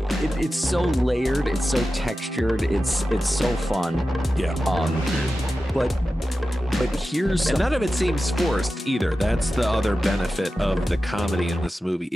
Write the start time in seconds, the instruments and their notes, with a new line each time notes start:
Already playing: wobble bass G1, ambient pad E3 C4 G4
0.11 snare, closed hi-hat
0.17 wobble bass F#1
0.32 cross-stick, closed hi-hat
0.43 closed hi-hat
0.52 closed hi-hat
0.63 wobble bass C2
0.84 cross-stick
0.94 kick, closed hi-hat
1.25 wobble bass G1, closed hi-hat
1.35 closed hi-hat
1.46 cross-stick
1.56 closed hi-hat
1.76 snare, closed hi-hat
1.97 closed hi-hat
2.08 closed hi-hat
2.18 closed hi-hat
2.38 kick
2.49 cross-stick
2.59 wobble bass C2, kick, closed hi-hat
2.70 wobble bass C2
2.91 wobble bass G1, closed hi-hat
3.00 closed hi-hat
3.11 cross-stick
3.21 closed hi-hat
3.42 snare, closed hi-hat
3.62 cross-stick, closed hi-hat
3.74 closed hi-hat
3.83 closed hi-hat
3.94 wobble bass C2
4.15 cross-stick
4.25 kick, closed hi-hat, noise sweep
4.36 wobble bass C2
4.56 wobble bass C2, closed hi-hat
4.66 closed hi-hat
4.77 wobble bass E2, cross-stick
4.87 closed hi-hat
4.98 wobble bass C2
5.07 snare, closed hi-hat
5.28 closed hi-hat
5.39 wobble bass C2, closed hi-hat
5.49 closed hi-hat
5.60 wobble bass C2
5.69 kick
5.80 wobble bass C2, cross-stick
5.90 wobble bass E1, ambient pad E3 B3 F#4, kick, closed hi-hat
6.01 wobble bass E1
6.22 wobble bass B1, closed hi-hat
6.32 closed hi-hat
6.43 cross-stick
6.52 closed hi-hat
6.73 snare, closed hi-hat
6.94 cross-stick, closed hi-hat
7.05 closed hi-hat
7.14 closed hi-hat
7.25 wobble bass E1
7.46 cross-stick
7.56 kick, closed hi-hat
7.87 wobble bass B1, closed hi-hat
7.97 closed hi-hat
8.08 cross-stick
8.18 closed hi-hat
8.38 snare, closed hi-hat
8.44 wobble bass A#1
8.59 closed hi-hat
8.70 closed hi-hat
8.80 closed hi-hat
9.00 kick
9.12 cross-stick
9.21 wobble bass E1, kick, closed hi-hat
9.32 wobble bass E1
9.53 wobble bass B1, closed hi-hat
9.63 closed hi-hat
9.74 cross-stick
9.83 closed hi-hat
10.04 snare, closed hi-hat
10.25 cross-stick, closed hi-hat
10.36 closed hi-hat
10.45 closed hi-hat
10.56 wobble bass E1
10.77 cross-stick
10.87 kick, closed hi-hat
11.18 wobble bass E2, closed hi-hat
11.28 closed hi-hat
11.39 cross-stick
11.49 closed hi-hat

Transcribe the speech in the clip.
it, it's so layered it's so textured it's it's so fun Yeah. um but but here's and none of it seems forced either. That's the other benefit of the comedy in this movie.